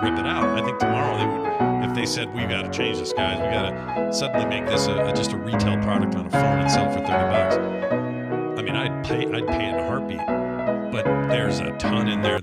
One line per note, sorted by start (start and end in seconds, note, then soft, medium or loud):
0.02 0.35 E2 medium
0.02 0.35 E3 medium
0.41 0.63 G#3 soft
0.41 0.63 B3 medium
0.41 0.64 E4 medium
0.41 0.64 C#5 medium
0.41 0.65 C#6 loud
0.64 0.79 B4 medium
0.64 0.80 B5 medium
0.80 1.14 A1 medium
0.80 1.14 A2 medium
0.80 1.03 F#4 medium
0.80 1.04 F#5 medium
1.04 1.19 G#4 medium
1.04 1.20 G#5 medium
1.19 1.41 E3 soft
1.19 1.42 C#4 soft
1.19 1.42 E4 soft
1.19 1.42 A4 medium
1.19 1.44 A5 medium
1.44 1.59 G#4 medium
1.44 1.59 G#5 medium
1.60 1.93 B1 medium
1.60 1.93 B2 medium
1.60 2.77 F#4 medium
1.60 3.02 F#5 medium
2.00 2.21 D#3 soft
2.00 2.22 B3 soft
2.38 2.72 F#1 medium
2.38 2.71 F#2 medium
2.78 2.99 D#3 soft
2.78 3.00 B3 soft
2.78 3.08 F#4 medium
2.78 3.09 A4 medium
3.10 3.17 B4 medium
3.17 3.49 E1 medium
3.17 3.49 E2 medium
3.17 3.38 E5 medium
3.17 3.41 G#5 medium
3.39 3.85 B4 medium
3.39 3.87 E5 medium
3.56 3.88 B1 medium
3.88 3.96 G#5 medium
3.96 4.18 E3 soft
3.96 4.17 G#3 soft
3.96 4.17 B3 soft
3.96 4.26 B4 medium
3.96 4.25 E5 medium
4.27 4.35 E5 medium
4.34 4.66 E1 medium
4.34 4.66 E2 medium
4.34 4.65 B4 medium
4.34 4.66 D#5 medium
4.67 4.75 C#5 medium
4.72 5.07 C#2 medium
4.72 5.07 C#3 medium
4.72 4.97 G#4 medium
4.72 4.97 B4 medium
4.98 5.89 B4 medium
4.98 5.93 D#5 medium
5.13 5.35 E3 soft
5.13 5.36 G#3 soft
5.13 5.36 B3 soft
5.53 5.87 G#1 medium
5.53 5.87 G#2 medium
5.94 6.16 F#3 medium
5.94 6.16 G#3 soft
5.94 6.16 C4 soft
6.33 6.67 C#2 medium
6.33 6.67 C#3 medium
6.33 6.63 C#5 medium
6.33 6.65 F5 medium
6.66 6.73 G#5 loud
6.73 6.94 G#3 medium
6.73 6.95 B3 medium
6.73 6.95 C#4 medium
6.73 7.03 C#5 medium
6.73 7.04 F5 medium
7.04 7.12 G#5 medium
7.11 7.45 F#1 medium
7.11 7.45 F#2 medium
7.11 7.34 C#5 medium
7.11 7.35 F#5 medium
7.34 7.50 C#5 medium
7.34 7.50 E5 loud
7.50 7.72 F#3 soft
7.50 7.73 A#3 soft
7.50 7.73 E4 medium
7.50 7.81 B4 medium
7.50 7.82 D#5 medium
7.82 7.90 C#5 medium
7.90 8.22 B2 medium
7.90 8.23 D#4 medium
7.90 9.06 B4 medium
7.90 9.09 D#5 medium
8.30 8.62 D#3 medium
8.30 8.63 F#4 medium
8.68 9.00 C#3 medium
8.68 9.02 E4 medium
9.09 9.41 D#3 medium
9.09 9.39 F#4 medium
9.09 9.41 A4 medium
9.41 9.49 B4 medium
9.48 9.82 E2 medium
9.48 9.82 E3 medium
9.48 9.70 E5 medium
9.48 9.72 G#5 medium
9.72 10.17 B4 medium
9.72 10.20 E5 medium
9.88 10.10 G#3 soft
9.88 10.10 B3 soft
9.88 10.10 E4 soft
10.19 10.27 G#5 medium
10.28 10.61 B1 medium
10.28 10.62 B2 medium
10.28 10.58 B4 medium
10.28 10.57 E5 medium
10.59 10.67 E5 medium
10.67 10.89 G#3 soft
10.67 10.89 B3 soft
10.67 10.89 E4 soft
10.67 10.97 B4 medium
10.67 10.99 D#5 medium
10.97 11.06 C#5 medium
11.05 11.39 C#2 medium
11.05 11.39 C#3 medium
11.05 11.29 G#4 medium
11.05 11.29 B4 medium
11.29 12.21 B4 medium
11.29 12.24 D#5 medium
11.44 11.67 G#3 soft
11.44 11.67 B3 soft
11.44 11.68 E4 soft
11.84 12.18 G#1 medium
11.84 12.18 G#2 medium
12.23 12.38 G#3 soft
12.23 12.38 D#4 medium
12.23 12.38 F#4 soft
12.23 12.38 G#4 medium
12.23 12.38 C5 medium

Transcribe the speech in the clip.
rip it out. I think tomorrow they would if they said we got to change this, guys. We got to suddenly make this a, a just a retail product on a phone and sell it for thirty bucks. I mean, I'd pay I'd pay it in a heartbeat. But there's a ton in there